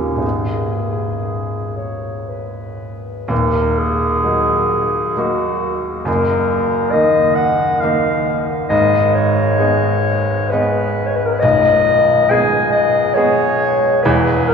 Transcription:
Already playing: D#2 A#2 A#3 C#4 G4
0.16 G#1 G#3 B3 D#4
0.24 G#4
1.76 C#5
2.29 B4
3.28 D#1 D#2 A#4
3.78 G#4
4.24 F#3 A#3 D#4
5.17 F#3 A#3 D#4 F#4
6.05 F#1 F#2 A#4
6.91 D#3 A#3 D#4 D#5
7.35 F#5
7.80 D#3 A#3 D#4 F5
8.69 G#1 G#2 D#5
9.14 C#5
9.59 G#3 B3 D#4
10.50 G#3 B3 D#4 B4
11.06 C#5
11.16 B4
11.26 A#4
11.32 B4
11.40 B0 B1 D#5
12.30 G#3 B3 G#4 G#5
12.71 D#5
13.14 G#3 B3 G#4 C#5
14.03 E1 E2 B4
14.48 A#4

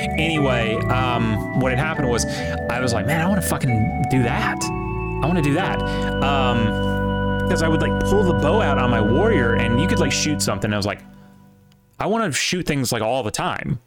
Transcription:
Already playing: D2 G3
0.00 D3 F#5
0.16 G5
0.36 C2 C3 G4 E5
0.75 A1 A2 F#4
0.94 E4
1.14 B1 B2 D4
1.36 C4
1.55 C2 C3 B3
1.95 D2 D3 D4 D5
2.16 C4
2.37 E2 E3 B3
2.58 A3
2.79 F#2 F#3
3.24 E2 E3
3.68 D2 D3 B3 F#5
3.91 C4
4.14 C2 C3 D4
4.38 E4
4.62 A1 A2 F#4 A5
5.60 G1 G2 G3 B3 B4 B5

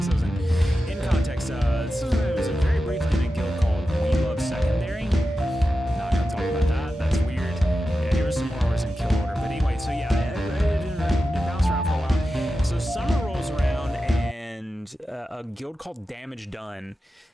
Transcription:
0.11 F2, kick, mid tom
0.25 G2
0.36 A#4, floor tom
0.50 F2, floor tom
0.61 A#1, kick, crash
0.87 D5, open hi-hat
1.00 A#1
1.11 kick, snare, closed hi-hat
1.37 C2, open hi-hat
1.62 C2 D5, kick, closed hi-hat
1.87 A#1 C5, open hi-hat
2.12 A#2, kick, snare, closed hi-hat
2.36 G2 A#4, open hi-hat
2.51 D2
2.62 D#2, kick, closed hi-hat
2.88 D5, open hi-hat
3.00 D#2
3.12 kick, snare, closed hi-hat
3.37 F2 D5, open hi-hat
3.62 F2 D5, kick, closed hi-hat
3.88 D#2 C5, open hi-hat
4.12 D#3, kick, snare, closed hi-hat
4.37 C3 D#5, open hi-hat
4.51 A1 C5
4.62 A#1 D5, kick, closed hi-hat
4.88 open hi-hat
5.01 A#1
5.12 D5, kick, snare, closed hi-hat
5.37 C2 F5, open hi-hat
5.62 C2, kick, closed hi-hat
5.87 A#1, open hi-hat
6.12 A#2, kick, snare, closed hi-hat
6.37 G2 A#4, open hi-hat
6.51 D2
6.62 D#2, kick, closed hi-hat
6.88 D5, open hi-hat
7.00 D#2
7.11 kick, snare, closed hi-hat
7.37 F2, open hi-hat
7.61 F2 D#5, kick, closed hi-hat
7.86 D#2 C5, open hi-hat
8.12 D#3, kick, snare, closed hi-hat
8.36 C3, open hi-hat
8.50 A1
8.61 A#1 D5, kick, closed hi-hat
8.86 open hi-hat
8.99 A#1 F5
9.10 kick, snare, closed hi-hat
9.35 C2 G5, open hi-hat
9.60 C2 G5, kick, closed hi-hat
9.85 A#1 F5, open hi-hat
10.10 A#2 D5, kick, snare, closed hi-hat
10.35 G2, open hi-hat
10.49 D2
10.60 D#2 D#5, kick, closed hi-hat
10.85 open hi-hat
10.98 D#2 F5
11.09 kick, snare, closed hi-hat
11.35 F2 G5, open hi-hat
11.59 F2 A5, kick, closed hi-hat
11.85 D#2 G5, open hi-hat
12.10 D#3 D#5, kick, snare, closed hi-hat
12.34 C3 D5, open hi-hat
12.48 A1
12.59 A#1, kick, closed hi-hat
12.84 F5, open hi-hat
12.98 A#1
13.09 kick, snare, closed hi-hat
13.33 C2 D5, open hi-hat
13.59 C2 D#5, kick, closed hi-hat
13.84 A#1 F5, open hi-hat
14.08 A#2, kick, snare, closed hi-hat

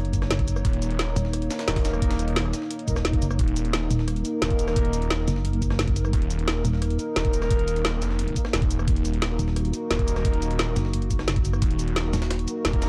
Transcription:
Already playing: F#1 A#3 D#4 C#5
0.05 closed hi-hat
0.13 kick, closed hi-hat, shaker
0.22 cross-stick, snare
0.31 snare, closed hi-hat
0.39 kick, closed hi-hat
0.48 closed hi-hat, shaker
0.56 cross-stick, shaker
0.65 D#1, kick, closed hi-hat
0.73 closed hi-hat
0.82 closed hi-hat, shaker
0.91 closed hi-hat
0.99 snare, closed hi-hat
1.08 A#3 D#4 A#4
1.16 D#1, closed hi-hat, shaker
1.25 snare
1.33 cross-stick, closed hi-hat
1.42 closed hi-hat
1.51 A#3 D#4 A#4, snare, closed hi-hat, shaker
1.59 snare, closed hi-hat
1.68 D#1, snare, closed hi-hat
1.76 kick, snare, closed hi-hat
1.85 snare, closed hi-hat, shaker
1.93 cross-stick, shaker
2.02 D#1, kick, closed hi-hat
2.11 snare, closed hi-hat
2.19 closed hi-hat, shaker
2.28 closed hi-hat
2.36 snare, closed hi-hat
2.45 A#3 D#4 A#4, cross-stick
2.53 snare, closed hi-hat, shaker
2.62 snare
2.70 closed hi-hat, swell
2.79 closed hi-hat
2.88 D#1 A#3 D#4 A#4, kick, closed hi-hat, shaker
2.96 cross-stick, snare, shaker
3.05 snare, closed hi-hat
3.13 A#3 D#4 A#4, kick, closed hi-hat
3.22 F#1, closed hi-hat, shaker
3.31 cross-stick, shaker
3.39 D#1 A#4, kick, closed hi-hat
3.48 closed hi-hat
3.56 closed hi-hat, shaker
3.65 closed hi-hat
3.73 snare, closed hi-hat
3.82 A#3 D#4 A#4
3.90 D#1, closed hi-hat, shaker
3.99 snare
4.08 cross-stick, closed hi-hat
4.16 closed hi-hat
4.25 A#3 D#4 A#4, closed hi-hat, shaker
4.42 D#1, snare, closed hi-hat
4.50 kick, closed hi-hat
4.59 closed hi-hat, shaker
4.68 cross-stick, snare, shaker
4.76 D#1, kick, closed hi-hat
4.85 closed hi-hat
4.93 closed hi-hat, shaker
5.02 closed hi-hat
5.10 snare, closed hi-hat
5.19 A#3 D#4 A#4
5.28 F#1, snare, closed hi-hat, shaker
5.36 snare
5.45 closed hi-hat
5.53 closed hi-hat
5.62 kick, closed hi-hat, shaker
5.70 cross-stick, snare
5.79 snare, closed hi-hat
5.88 kick, closed hi-hat
5.96 closed hi-hat, shaker
6.05 cross-stick, shaker
6.13 D#1, kick, closed hi-hat
6.22 closed hi-hat
6.30 closed hi-hat, shaker
6.39 closed hi-hat
6.48 snare, closed hi-hat
6.56 A#3 D#4 A#4
6.65 D#1, closed hi-hat, shaker
6.73 snare
6.82 cross-stick, closed hi-hat
6.90 closed hi-hat
6.99 A#3 D#4 A#4, closed hi-hat, shaker
7.16 D#1, snare, closed hi-hat
7.25 kick, closed hi-hat
7.33 closed hi-hat, shaker
7.42 cross-stick, snare, shaker
7.50 D#1, kick, closed hi-hat
7.59 closed hi-hat
7.68 closed hi-hat, shaker
7.76 closed hi-hat
7.85 snare, closed hi-hat
7.93 A#3 D#4 A#4
8.02 F1, snare, closed hi-hat, shaker
8.10 snare
8.19 closed hi-hat
8.28 closed hi-hat
8.36 A#3 D#4 A#4, kick, closed hi-hat, shaker
8.45 cross-stick, snare
8.53 D#1, snare, closed hi-hat
8.62 kick, closed hi-hat
8.71 closed hi-hat, shaker
8.79 cross-stick, shaker
8.88 D#1 F#4, kick, closed hi-hat
8.96 closed hi-hat
9.05 closed hi-hat, shaker
9.14 closed hi-hat
9.22 snare, closed hi-hat
9.31 A#3 D#4 A#4
9.39 D#1, closed hi-hat, shaker
9.48 snare
9.56 cross-stick, closed hi-hat
9.65 closed hi-hat
9.73 A#3 D#4 A#4, closed hi-hat, shaker
9.90 D#1, snare, closed hi-hat
9.99 kick, closed hi-hat
10.08 closed hi-hat, shaker
10.16 cross-stick, snare, shaker
10.25 D#1, kick, closed hi-hat
10.34 closed hi-hat
10.42 closed hi-hat, shaker
10.51 closed hi-hat
10.59 snare, closed hi-hat
10.68 A#3 D#4 A#4
10.76 F#1, snare, closed hi-hat, shaker
10.85 snare
10.93 closed hi-hat
11.02 closed hi-hat
11.11 kick, closed hi-hat, shaker
11.19 cross-stick, snare
11.28 snare, closed hi-hat
11.36 kick, closed hi-hat
11.45 closed hi-hat, shaker
11.53 cross-stick, shaker
11.62 D#1, kick, closed hi-hat
11.71 closed hi-hat
11.79 closed hi-hat, shaker
11.88 closed hi-hat
11.96 snare, closed hi-hat
12.05 A#3 D#4 A#4
12.13 D#1, snare, closed hi-hat, shaker
12.22 snare, closed hi-hat
12.30 cross-stick, snare, closed hi-hat
12.39 closed hi-hat
12.48 A#3 D#4 A#4, closed hi-hat, shaker
12.65 D#1, snare, closed hi-hat
12.73 kick, closed hi-hat
12.82 snare, closed hi-hat, shaker

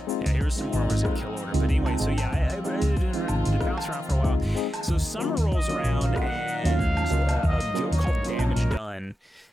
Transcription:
Already playing: D#3 F3 C4 D#4
0.07 G#3 C4 D#4 F4, cabasa
0.26 C#2, open hi-hat, cabasa
0.41 kick, cabasa
0.56 G#3 C4 D#4 F4, open hi-hat, cabasa
0.73 G#1, cabasa
0.90 G#1, open hi-hat, cabasa
1.03 G#3 C4 D#4 F4, kick, cross-stick, cabasa
1.37 cabasa
1.53 C#2 G#3 C4 D#4 F4, open hi-hat, cabasa
1.69 kick, cabasa
1.86 cabasa, low woodblock
2.00 G#1 G#3 C4 D#4 F4, cabasa
2.18 open hi-hat, cabasa, low woodblock
2.32 C#2 F4, kick, cabasa
2.50 open hi-hat
2.64 G#3 C4 D#4 F4, cabasa
2.82 C#2, open hi-hat, cabasa
2.97 kick, cabasa
3.13 G#3 C4 D#4 F4, open hi-hat, cabasa
3.28 G#1, cabasa, low woodblock
3.45 G#1, open hi-hat, cabasa
3.59 G#3 C4 D#4 F4, kick, cross-stick, cabasa
3.78 low woodblock
3.93 cabasa
4.10 C#2, open hi-hat, cabasa
4.22 G#3 C4 D#4 F4, kick, cabasa
4.42 G#1, cabasa
4.55 G#3 C4 D#4 G#4, cabasa
4.74 open hi-hat, cabasa, low woodblock
4.88 D#2 F#3 A#3 D#4, kick, cabasa
5.05 open hi-hat
5.18 F#3 A#3 C#4 F4, cabasa
5.37 D#2, open hi-hat, cabasa
5.52 D#5, kick, cabasa
5.68 F#3 A#3 C#4 F4, open hi-hat, cabasa
5.84 A#1, cabasa
6.01 A#1 F5, open hi-hat, cabasa
6.14 F#3 A#3 C#4 F4, kick, cross-stick, cabasa
6.18 F#5
6.48 cabasa
6.63 D#2 F#3 A#3 C#4 F4 F5, open hi-hat, cabasa
6.79 kick, cabasa
6.97 cabasa, low woodblock
7.10 C#2 F#3 A#3 C#4 F4, cabasa
7.29 open hi-hat, cabasa, low woodblock
7.43 D#2 D#5, kick, cabasa
7.60 open hi-hat
7.74 F#3 A#3 C#4 F4, cabasa
7.92 D#2 C#5, open hi-hat, cabasa
8.07 kick, cabasa
8.23 F#3 A#3 C#4 F4, open hi-hat, cabasa
8.33 C5
8.39 A#1 A#4, cabasa, low woodblock
8.56 A#1, open hi-hat, cabasa
8.70 F#3 A#3 C#4 F4, kick, cross-stick, cabasa

